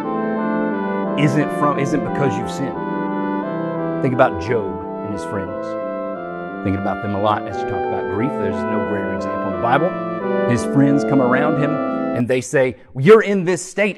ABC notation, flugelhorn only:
X:1
M:3/4
L:1/8
Q:1/4=89
K:Gdor
V:1 name="Flugelhorn"
C D2 E F2 | G z D2 E2 | G A2 =B c2 | d4 G A |
A =B2 c d2 | =B z d4 |]